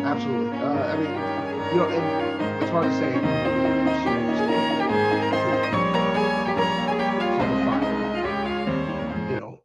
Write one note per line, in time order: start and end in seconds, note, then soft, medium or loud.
0.00 0.76 G#2 medium
0.00 0.12 A#3 medium
0.00 0.13 C#4 loud
0.00 0.12 F4 medium
0.00 0.12 A#4 medium
0.00 0.13 C#5 medium
0.11 0.52 A#3 medium
0.11 0.30 A#3 medium
0.11 0.31 F4 medium
0.11 0.53 A#4 medium
0.11 0.31 A#4 medium
0.32 0.51 A#3 medium
0.32 0.51 F4 medium
0.32 0.51 A#4 medium
0.52 0.72 A#3 medium
0.52 0.60 C#4 medium
0.52 0.76 C#4 medium
0.52 0.74 C#4 medium
0.52 0.72 F4 soft
0.52 0.72 A#4 medium
0.52 0.72 C#5 medium
0.73 0.94 G2 medium
0.73 1.13 D#3 medium
0.73 1.05 D#4 loud
0.73 1.13 C#5 medium
0.73 1.05 D#5 medium
0.94 1.13 C#4 medium
0.94 1.13 D#4 medium
0.94 1.14 A#4 medium
1.04 1.18 F4 medium
1.04 1.16 F5 medium
1.14 1.56 D#3 medium
1.14 1.35 C#4 medium
1.14 1.35 D#4 medium
1.14 1.47 G4 medium
1.14 1.35 A#4 medium
1.14 1.57 C#5 medium
1.14 1.45 G5 medium
1.37 1.55 C#4 medium
1.37 1.56 D#4 medium
1.37 1.56 A#4 medium
1.46 1.59 G#4 loud
1.46 1.55 G#5 medium
1.56 1.78 G2 medium
1.56 1.98 D#3 medium
1.56 1.91 A#4 loud
1.56 1.98 C#5 medium
1.56 1.87 A#5 loud
1.78 1.96 C#4 medium
1.78 1.97 D#4 medium
1.78 1.97 A#4 medium
1.87 1.99 F4 loud
1.87 1.97 F5 medium
1.98 2.39 D#3 medium
1.98 2.17 C#4 medium
1.98 2.18 D#4 medium
1.98 2.19 G4 loud
1.98 2.18 A#4 medium
1.98 2.40 C#5 medium
1.98 2.21 G5 medium
2.19 2.38 C#4 medium
2.19 2.38 D#4 medium
2.19 2.27 F4 loud
2.19 2.38 A#4 medium
2.19 2.39 F5 medium
2.39 2.60 G#2 medium
2.39 2.81 D#3 medium
2.39 2.47 D#4 loud
2.39 2.81 C5 medium
2.39 2.48 D#5 loud
2.60 2.80 C4 medium
2.60 2.68 D#4 loud
2.60 2.80 D#4 medium
2.60 2.69 D#5 loud
2.60 2.80 D#5 medium
2.81 3.23 D#3 medium
2.81 2.89 C4 loud
2.81 3.01 C4 medium
2.81 3.01 D#4 medium
2.81 3.22 C5 medium
2.81 2.90 C5 loud
2.81 3.01 D#5 medium
3.03 3.22 C4 medium
3.03 3.22 D#4 medium
3.03 3.22 D#5 medium
3.14 3.18 C#4 loud
3.14 3.23 C#5 medium
3.23 3.44 D#2 medium
3.23 4.05 D#3 medium
3.23 3.31 D#4 loud
3.23 4.08 C5 medium
3.23 3.47 D#5 loud
3.43 3.87 C4 loud
3.43 3.63 C4 medium
3.43 3.63 D#4 medium
3.43 3.86 C5 loud
3.43 3.64 D#5 medium
3.65 3.84 C4 medium
3.65 3.84 D#4 medium
3.65 3.84 D#5 medium
3.85 4.05 C4 medium
3.85 4.05 D#4 loud
3.85 4.05 D#4 medium
3.85 3.94 D#5 loud
3.85 4.05 D#5 medium
4.05 4.27 A#2 loud
4.05 4.47 D#3 medium
4.05 4.13 G4 loud
4.05 4.47 C#5 loud
4.05 4.14 G5 loud
4.28 4.47 C#4 medium
4.28 4.47 D#4 medium
4.28 4.47 D#5 medium
4.37 4.48 G#4 loud
4.37 4.49 G#5 loud
4.48 4.89 D#3 medium
4.48 4.67 C#4 medium
4.48 4.67 D#4 medium
4.48 4.79 A#4 loud
4.48 4.89 C#5 loud
4.48 4.68 D#5 medium
4.48 4.81 A#5 loud
4.69 4.88 C#4 medium
4.69 4.88 D#4 medium
4.69 4.89 D#5 medium
4.79 4.90 G4 loud
4.79 4.90 G5 loud
4.89 5.10 G#2 loud
4.89 5.30 D#3 medium
4.89 5.20 G#4 loud
4.89 5.30 C5 loud
4.89 5.23 G#5 loud
5.11 5.30 C4 medium
5.11 5.30 D#4 medium
5.11 5.30 D#5 medium
5.21 5.32 A#4 loud
5.21 5.32 A#5 loud
5.31 5.72 D#3 loud
5.31 5.50 C4 medium
5.31 5.51 D#4 medium
5.31 5.74 C5 loud
5.31 5.66 C5 loud
5.31 5.51 D#5 medium
5.31 5.40 C6 loud
5.52 5.71 C4 medium
5.52 5.71 D#4 medium
5.52 5.71 D#5 medium
5.63 5.75 D#5 loud
5.63 5.67 D#6 loud
5.72 5.93 A#1 loud
5.72 6.55 G3 loud
5.72 6.56 C#5 loud
5.72 5.96 C#5 loud
5.72 5.81 C#6 loud
5.94 6.13 A#3 medium
5.94 6.13 G4 medium
5.94 6.15 A#4 loud
5.94 6.13 C#5 medium
5.94 6.02 A#5 loud
6.14 6.33 A#3 medium
6.14 6.34 G4 medium
6.14 6.24 G#4 loud
6.14 6.34 C#5 medium
6.14 6.47 G#5 loud
6.37 6.55 A#3 medium
6.37 6.55 G4 medium
6.37 6.56 C#5 medium
6.46 6.51 G4 loud
6.46 6.56 G5 loud
6.56 6.77 A#1 medium
6.56 6.97 G3 medium
6.56 6.65 A#4 loud
6.56 6.97 C#5 loud
6.56 6.87 A#5 loud
6.78 6.97 A#3 medium
6.78 6.97 G4 medium
6.78 6.97 C#5 medium
6.88 7.00 G#4 loud
6.88 6.92 G#5 loud
6.97 7.42 G3 loud
6.97 7.17 A#3 medium
6.97 7.17 G4 medium
6.97 7.19 G4 loud
6.97 7.39 C#5 medium
6.97 7.18 C#5 medium
6.97 7.07 G5 loud
7.19 7.38 A#3 medium
7.19 7.42 F4 loud
7.19 7.38 G4 medium
7.19 7.38 C#5 medium
7.19 7.28 F5 loud
7.40 7.61 C2 loud
7.40 7.82 G#3 medium
7.40 7.75 C4 loud
7.40 7.49 C5 loud
7.40 7.81 D#5 medium
7.61 7.80 G#3 medium
7.61 7.80 G#4 medium
7.61 7.80 D#5 medium
7.72 7.84 C#4 loud
7.72 7.76 C#5 medium
7.81 8.01 G#3 medium
7.81 8.24 G#3 medium
7.81 8.14 D#4 loud
7.81 8.01 G#4 medium
7.81 8.25 D#5 medium
7.81 7.90 D#5 loud
7.81 8.01 D#5 medium
8.03 8.22 G#3 medium
8.03 8.23 G#4 medium
8.03 8.23 D#5 medium
8.14 8.26 F4 loud
8.14 8.23 F5 medium
8.24 8.45 C#2 medium
8.24 8.68 G#3 medium
8.24 8.45 G4 loud
8.24 8.67 C#5 medium
8.24 8.47 G5 loud
8.45 8.64 G#3 medium
8.45 8.65 F4 loud
8.45 8.65 G#4 medium
8.45 8.65 C#5 medium
8.45 8.69 F5 medium
8.66 8.88 D#2 medium
8.66 9.12 G3 medium
8.66 8.74 C4 loud
8.66 9.00 C5 loud
8.66 9.11 C#5 medium
8.87 9.07 G3 medium
8.87 9.08 D#4 medium
8.87 9.08 C#5 medium
8.98 9.04 A#3 medium
8.98 9.09 A#4 medium
9.09 9.32 G#2 medium
9.09 9.39 G#3 medium
9.09 9.39 G#4 medium
9.09 9.39 C5 medium
9.33 9.39 G#3 medium
9.33 9.39 D#4 soft
9.33 9.39 C5 medium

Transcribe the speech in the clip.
absolutely. Uh, I mean, you know, and it's hard to say who the leader is on this team that Yeah. can pump a fire, Mhm. you know,